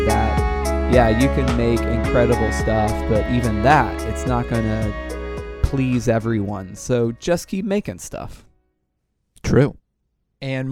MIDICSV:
0, 0, Header, 1, 6, 480
1, 0, Start_track
1, 0, Tempo, 555556
1, 1765, Time_signature, 4, 2, 24, 8
1, 9112, End_track
2, 0, Start_track
2, 0, Title_t, "Upright piano"
2, 0, Program_c, 0, 0
2, 25, Control_c, 0, 64, 127
2, 82, Note_on_c, 0, 80, 101
2, 221, Note_off_c, 0, 80, 0
2, 325, Note_on_c, 0, 68, 96
2, 462, Note_off_c, 0, 68, 0
2, 565, Note_on_c, 0, 76, 73
2, 790, Note_off_c, 0, 76, 0
2, 803, Note_on_c, 0, 76, 105
2, 1032, Note_off_c, 0, 76, 0
2, 1042, Note_on_c, 0, 73, 80
2, 1180, Note_off_c, 0, 73, 0
2, 1279, Note_on_c, 0, 68, 77
2, 1419, Note_off_c, 0, 68, 0
2, 1523, Note_on_c, 0, 64, 100
2, 1661, Note_off_c, 0, 64, 0
2, 1765, Note_on_c, 0, 61, 82
2, 1902, Note_off_c, 0, 61, 0
2, 2003, Note_on_c, 0, 80, 102
2, 2141, Note_off_c, 0, 80, 0
2, 2241, Note_on_c, 0, 68, 105
2, 2380, Note_off_c, 0, 68, 0
2, 2483, Note_on_c, 0, 76, 74
2, 2710, Note_off_c, 0, 76, 0
2, 2723, Note_on_c, 0, 76, 100
2, 2952, Note_off_c, 0, 76, 0
2, 2968, Note_on_c, 0, 73, 80
2, 3104, Note_off_c, 0, 73, 0
2, 3208, Note_on_c, 0, 68, 81
2, 3343, Note_off_c, 0, 68, 0
2, 3446, Note_on_c, 0, 64, 104
2, 3582, Note_off_c, 0, 64, 0
2, 3689, Note_on_c, 0, 59, 85
2, 3696, Control_c, 0, 64, 0
2, 3824, Note_off_c, 0, 59, 0
2, 3866, Control_c, 0, 64, 127
2, 3928, Note_on_c, 0, 73, 113
2, 4063, Note_off_c, 0, 73, 0
2, 4167, Note_on_c, 0, 63, 96
2, 4303, Note_off_c, 0, 63, 0
2, 4405, Note_on_c, 0, 71, 73
2, 4631, Note_off_c, 0, 71, 0
2, 4644, Note_on_c, 0, 71, 100
2, 4873, Note_off_c, 0, 71, 0
2, 4885, Note_on_c, 0, 66, 76
2, 5022, Note_off_c, 0, 66, 0
2, 5126, Note_on_c, 0, 63, 82
2, 5262, Note_off_c, 0, 63, 0
2, 5368, Note_on_c, 0, 61, 109
2, 5503, Note_off_c, 0, 61, 0
2, 5607, Note_on_c, 0, 59, 88
2, 5743, Note_off_c, 0, 59, 0
2, 5845, Note_on_c, 0, 73, 114
2, 5982, Note_off_c, 0, 73, 0
2, 6083, Note_on_c, 0, 63, 105
2, 6221, Note_off_c, 0, 63, 0
2, 6323, Note_on_c, 0, 71, 76
2, 6549, Note_off_c, 0, 71, 0
2, 6562, Note_on_c, 0, 71, 106
2, 6791, Note_off_c, 0, 71, 0
2, 6804, Note_on_c, 0, 63, 80
2, 6941, Note_off_c, 0, 63, 0
2, 7045, Note_on_c, 0, 63, 82
2, 7182, Note_off_c, 0, 63, 0
2, 7285, Note_on_c, 0, 66, 101
2, 7513, Note_off_c, 0, 66, 0
2, 7538, Control_c, 0, 64, 0
2, 9112, End_track
3, 0, Start_track
3, 0, Title_t, "Cello"
3, 0, Program_c, 1, 42
3, 0, Note_on_c, 1, 68, 118
3, 76, Note_on_c, 1, 66, 104
3, 89, Note_off_c, 1, 68, 0
3, 561, Note_on_c, 1, 64, 92
3, 574, Note_off_c, 1, 66, 0
3, 803, Note_on_c, 1, 63, 102
3, 816, Note_off_c, 1, 64, 0
3, 1048, Note_on_c, 1, 61, 91
3, 1061, Note_off_c, 1, 63, 0
3, 1527, Note_off_c, 1, 61, 0
3, 1762, Note_on_c, 1, 68, 112
3, 2010, Note_on_c, 1, 66, 105
3, 2023, Note_off_c, 1, 68, 0
3, 2489, Note_on_c, 1, 64, 101
3, 2502, Note_off_c, 1, 66, 0
3, 2730, Note_on_c, 1, 63, 107
3, 2743, Note_off_c, 1, 64, 0
3, 2966, Note_on_c, 1, 64, 112
3, 2979, Note_off_c, 1, 63, 0
3, 3442, Note_on_c, 1, 68, 115
3, 3455, Note_off_c, 1, 64, 0
3, 3922, Note_on_c, 1, 63, 99
3, 3935, Note_off_c, 1, 68, 0
3, 4403, Note_on_c, 1, 68, 110
3, 4416, Note_off_c, 1, 63, 0
3, 4886, Note_on_c, 1, 61, 100
3, 4899, Note_off_c, 1, 68, 0
3, 5360, Note_off_c, 1, 61, 0
3, 5365, Note_on_c, 1, 64, 98
3, 5588, Note_off_c, 1, 64, 0
3, 5606, Note_on_c, 1, 63, 95
3, 5856, Note_on_c, 1, 61, 86
3, 5869, Note_off_c, 1, 63, 0
3, 6092, Note_on_c, 1, 63, 100
3, 6105, Note_off_c, 1, 61, 0
3, 6568, Note_off_c, 1, 63, 0
3, 6573, Note_on_c, 1, 61, 89
3, 7255, Note_off_c, 1, 61, 0
3, 9112, End_track
4, 0, Start_track
4, 0, Title_t, "String quartet"
4, 0, Program_c, 2, 48
4, 0, Note_on_c, 2, 49, 73
4, 366, Note_on_c, 2, 56, 71
4, 632, Note_on_c, 2, 73, 89
4, 1240, Note_on_c, 2, 64, 84
4, 3682, Note_off_c, 2, 49, 0
4, 3682, Note_off_c, 2, 56, 0
4, 3683, Note_on_c, 2, 47, 83
4, 3685, Note_off_c, 2, 64, 0
4, 3872, Note_on_c, 2, 63, 70
4, 3902, Note_on_c, 2, 54, 74
4, 7524, Note_off_c, 2, 47, 0
4, 7525, Note_off_c, 2, 63, 0
4, 7525, Note_off_c, 2, 73, 0
4, 7527, Note_off_c, 2, 54, 0
4, 9112, End_track
5, 0, Start_track
5, 0, Title_t, "Analog synth bass"
5, 0, Program_c, 3, 38
5, 0, Note_on_c, 3, 37, 94
5, 3661, Note_off_c, 3, 37, 0
5, 3684, Note_on_c, 3, 35, 97
5, 7500, Note_off_c, 3, 35, 0
5, 9112, End_track
6, 0, Start_track
6, 0, Title_t, "Drums"
6, 85, Note_on_c, 9, 82, 65
6, 171, Note_off_c, 9, 82, 0
6, 323, Note_on_c, 9, 36, 104
6, 328, Note_on_c, 9, 82, 44
6, 409, Note_off_c, 9, 36, 0
6, 415, Note_off_c, 9, 82, 0
6, 563, Note_on_c, 9, 82, 63
6, 649, Note_off_c, 9, 82, 0
6, 802, Note_on_c, 9, 36, 115
6, 803, Note_on_c, 9, 82, 42
6, 889, Note_off_c, 9, 36, 0
6, 890, Note_off_c, 9, 82, 0
6, 1043, Note_on_c, 9, 82, 67
6, 1129, Note_off_c, 9, 82, 0
6, 1283, Note_on_c, 9, 36, 109
6, 1284, Note_on_c, 9, 39, 68
6, 1284, Note_on_c, 9, 82, 41
6, 1369, Note_off_c, 9, 36, 0
6, 1371, Note_off_c, 9, 39, 0
6, 1371, Note_off_c, 9, 82, 0
6, 1527, Note_on_c, 9, 82, 61
6, 1613, Note_off_c, 9, 82, 0
6, 1763, Note_on_c, 9, 36, 91
6, 1769, Note_on_c, 9, 82, 44
6, 1849, Note_off_c, 9, 36, 0
6, 1855, Note_off_c, 9, 82, 0
6, 2007, Note_on_c, 9, 82, 62
6, 2093, Note_off_c, 9, 82, 0
6, 2244, Note_on_c, 9, 36, 103
6, 2248, Note_on_c, 9, 82, 43
6, 2330, Note_off_c, 9, 36, 0
6, 2335, Note_off_c, 9, 82, 0
6, 2489, Note_on_c, 9, 82, 62
6, 2575, Note_off_c, 9, 82, 0
6, 2725, Note_on_c, 9, 36, 107
6, 2727, Note_on_c, 9, 82, 42
6, 2811, Note_off_c, 9, 36, 0
6, 2814, Note_off_c, 9, 82, 0
6, 2969, Note_on_c, 9, 82, 65
6, 3055, Note_off_c, 9, 82, 0
6, 3205, Note_on_c, 9, 36, 105
6, 3208, Note_on_c, 9, 39, 67
6, 3208, Note_on_c, 9, 82, 39
6, 3291, Note_off_c, 9, 36, 0
6, 3294, Note_off_c, 9, 39, 0
6, 3294, Note_off_c, 9, 82, 0
6, 3448, Note_on_c, 9, 82, 66
6, 3534, Note_off_c, 9, 82, 0
6, 3685, Note_on_c, 9, 36, 94
6, 3688, Note_on_c, 9, 82, 43
6, 3771, Note_off_c, 9, 36, 0
6, 3775, Note_off_c, 9, 82, 0
6, 3926, Note_on_c, 9, 82, 63
6, 4012, Note_off_c, 9, 82, 0
6, 4165, Note_on_c, 9, 36, 100
6, 4165, Note_on_c, 9, 82, 44
6, 4251, Note_off_c, 9, 36, 0
6, 4251, Note_off_c, 9, 82, 0
6, 4404, Note_on_c, 9, 82, 57
6, 4490, Note_off_c, 9, 82, 0
6, 4644, Note_on_c, 9, 36, 104
6, 4644, Note_on_c, 9, 82, 40
6, 4730, Note_off_c, 9, 36, 0
6, 4730, Note_off_c, 9, 82, 0
6, 4884, Note_on_c, 9, 82, 61
6, 4971, Note_off_c, 9, 82, 0
6, 5124, Note_on_c, 9, 36, 107
6, 5126, Note_on_c, 9, 39, 72
6, 5126, Note_on_c, 9, 82, 37
6, 5210, Note_off_c, 9, 36, 0
6, 5212, Note_off_c, 9, 39, 0
6, 5212, Note_off_c, 9, 82, 0
6, 5363, Note_on_c, 9, 82, 64
6, 5450, Note_off_c, 9, 82, 0
6, 5601, Note_on_c, 9, 82, 44
6, 5604, Note_on_c, 9, 36, 96
6, 5688, Note_off_c, 9, 82, 0
6, 5690, Note_off_c, 9, 36, 0
6, 5839, Note_on_c, 9, 82, 60
6, 5926, Note_off_c, 9, 82, 0
6, 6081, Note_on_c, 9, 82, 41
6, 6084, Note_on_c, 9, 36, 109
6, 6167, Note_off_c, 9, 82, 0
6, 6170, Note_off_c, 9, 36, 0
6, 6201, Note_on_c, 9, 82, 26
6, 6287, Note_off_c, 9, 82, 0
6, 6320, Note_on_c, 9, 82, 61
6, 6406, Note_off_c, 9, 82, 0
6, 6562, Note_on_c, 9, 82, 44
6, 6564, Note_on_c, 9, 36, 108
6, 6648, Note_off_c, 9, 82, 0
6, 6650, Note_off_c, 9, 36, 0
6, 6805, Note_on_c, 9, 82, 65
6, 6891, Note_off_c, 9, 82, 0
6, 6924, Note_on_c, 9, 82, 27
6, 7010, Note_off_c, 9, 82, 0
6, 7043, Note_on_c, 9, 36, 102
6, 7044, Note_on_c, 9, 39, 76
6, 7044, Note_on_c, 9, 82, 42
6, 7130, Note_off_c, 9, 36, 0
6, 7130, Note_off_c, 9, 39, 0
6, 7130, Note_off_c, 9, 82, 0
6, 7285, Note_on_c, 9, 82, 64
6, 7371, Note_off_c, 9, 82, 0
6, 9112, End_track
0, 0, End_of_file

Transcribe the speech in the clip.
that yeah you can make incredible stuff but even that it's not going to please everyone. So just keep making stuff. True. And